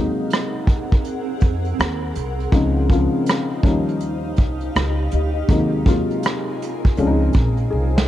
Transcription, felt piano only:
Already playing: C3 F#3 G#3 A#3 D#4
2.52 C#3 F3 G#3 C4 D#4
2.90 C#3 F3 G#3 C4 F4
3.63 F3 G3 A#3 C#4 D#4
5.48 C3 F#3 G#3 A#3 D#4
5.86 C3 F#3 G#3 A#3 F4
6.97 F3 G#3 C4 C#4 D4
7.07 D#4
7.70 G#4
7.96 G#4 C5

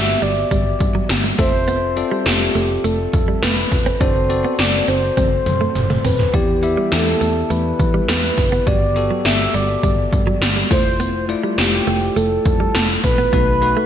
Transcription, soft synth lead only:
Already playing: E5
0.22 D5
1.39 C5
2.27 G4
2.85 A4
3.43 B4
4.01 C5
4.60 D5
4.89 C5
6.05 B4
6.35 G4
6.92 A4
7.50 B4
8.09 B4
8.67 D5
9.26 E5
9.55 D5
10.71 C5
11.58 G4
12.16 A4
12.46 A4
13.04 B4

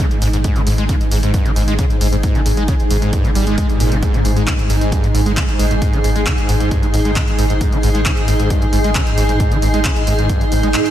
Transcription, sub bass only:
0.22 G#1
0.33 G#1
0.67 G#1
0.78 G#1
1.11 G#1
1.23 G#1
1.56 G#1
1.68 G#1
2.01 G#1
2.13 G#1
2.46 G#1
2.57 G#1
2.91 G#1
3.02 G#1
3.35 G#1
3.47 G#1
3.80 G#1
3.92 G#1
4.25 G#1
4.36 G#1
4.70 G#1
4.81 G#1
5.14 G#1
5.26 G#1
5.59 G#1
5.71 G#1
6.04 G#1
6.16 G#1
6.49 G#1
6.60 G#1
6.94 G#1
7.05 G#1
7.38 G#1
7.50 G#1
7.83 G#1
7.95 G#1
8.28 G#1
8.39 G#1
8.73 G#1
8.84 G#1
9.18 G#1
9.29 G#1
9.62 G#1
9.74 G#1
10.07 G#1
10.19 G#1
10.52 G#1
10.63 G#1

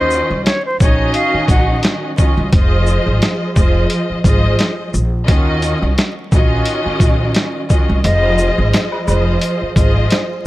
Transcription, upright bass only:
Already playing: D#2
0.31 C2
0.80 A#1
1.34 muted upright bass stroke
1.48 A#1
2.37 C2
2.53 F1
3.06 G#1
3.56 F1
4.10 muted upright bass stroke
4.24 G#1
4.94 A#1
5.28 D#2
5.82 C2
6.32 A#1
6.86 muted upright bass stroke
7.00 A#1
7.89 C2
8.04 F1
8.58 G#1
9.08 F1
9.62 muted upright bass stroke
9.76 G#1

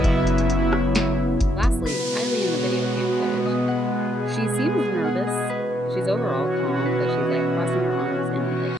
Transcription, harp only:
Already playing: B4 C#5 D#5
0.04 E5
0.72 C#5
1.86 B4
2.54 C#5
3.22 B4
3.45 D#5
3.68 F#5
4.36 G#5
5.04 F#5
5.27 D#5
5.50 B4
6.17 C#5
6.86 B4
7.08 D#5
7.31 E5
7.99 C#5

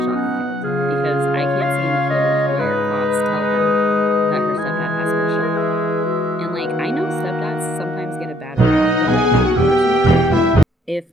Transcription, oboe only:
0.15 F#5
0.64 F5
1.62 C#5
2.60 B4
3.59 D#5
4.10 D#5
4.58 G#5
5.58 E5
6.58 F#5
8.58 F#5
9.57 E5
10.07 G5
10.57 F#5

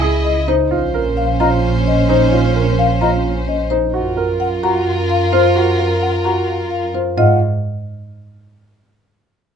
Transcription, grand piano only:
0.01 G#4
0.48 D#4
0.71 F4
0.94 A#4
1.40 F4
2.09 D#4
2.32 F4
2.55 A#4
3.01 F4
3.71 D#4
3.94 F#4
4.17 A#4
4.63 F#4
5.33 F4
5.56 F#4
5.79 A#4
6.25 F#4
6.94 F4
7.17 F4

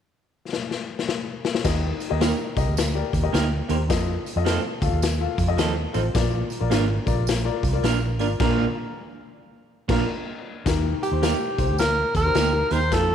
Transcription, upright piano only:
1.64 D#3 G4 A#4 D#5
2.10 G4 A#4 D#5
2.57 G4 A#4 D#5
2.95 G4 A#4 D5
3.23 G4 A#4 D#5
3.69 G4 A#4 C5
3.89 F4 A4 D#5
4.36 F4 A4 D#5
4.82 F4 A4 F5
5.21 F4 A4 F5
5.48 F4 A4 D#5
5.93 F4 A4 C5
6.14 A#2 F4 A#4 D5
6.61 F4 A#4 D5
7.06 F4 A#4 D5
7.45 F4 A#4 D5
7.73 F4 A#4 D5
8.20 F4 A#4 D5
8.40 A#2 F4 A#4
9.89 F4 A#4 D5
10.65 D#3 D#4 G4 A#4
11.12 D#4 G4 C5
11.58 D#4 G4 C5
12.25 D#4 G4 C5
12.53 D#4 G4 A#4
12.91 D#4 F4 A4

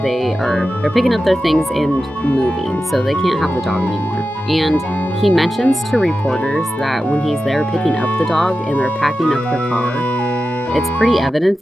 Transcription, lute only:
Already playing: A2 C#4 G#4 C#5
0.21 G#2
0.40 C#4 A4 C#5
0.44 F#2
0.69 G#2
0.93 F#2
1.18 E2
1.67 D#2
2.17 D#2
2.42 E2
2.66 F#2
2.90 G#2
3.15 F#2
3.34 C#4 G#4 C#5
3.39 F2
3.63 F#2
3.88 G#2
4.13 A2
4.37 G#2
4.62 F2
4.82 C#4 F#4 C#5
4.87 F#2
5.11 G#2
5.35 A2
5.59 B2
5.83 A2
6.07 G#2
6.28 A3 E4 C#5
6.32 A2
7.72 A3 F#4 C#5
9.19 B2 F#4 B4
10.65 G#3 E4 B4
10.69 E2

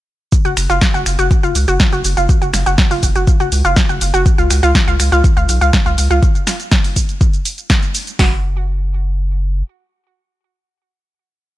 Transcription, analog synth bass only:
0.45 F#1
0.57 F#1
0.70 F#1
0.94 F#1
1.06 F#1
1.19 F#1
1.43 F#1
1.55 C#2
1.68 F#1
1.93 F#1
2.04 F#1
2.17 F#1
2.42 F#1
2.54 F#1
2.66 F#1
2.91 F#1
3.03 F#1
3.16 F#1
3.40 F#1
3.52 C#2
3.65 F#1
3.89 F#1
4.01 F#1
4.14 F#1
4.38 C#2
4.50 C#2
4.63 C#2
4.88 C#2
4.99 C#2
5.12 C#2
5.37 C#2
5.49 B1
5.61 C#2
5.86 C#2
5.98 C#2
6.10 C#2
8.19 F#1

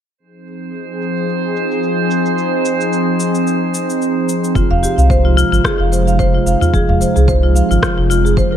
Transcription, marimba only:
4.55 F4
4.71 F5
4.83 G4
4.98 F5
5.10 C5
5.25 F4
5.37 F4
5.52 F4
5.65 G#4
5.80 F5
5.92 C5
6.07 F5
6.19 C5
6.35 F4
6.47 F5
6.61 F4
6.74 G#4
6.89 F5
7.01 C5
7.16 G#4
7.28 C5
7.43 F4
7.55 F5
7.71 F4
7.83 F4
7.98 F4
8.10 F4
8.25 G#4
8.37 C5
8.52 A#4

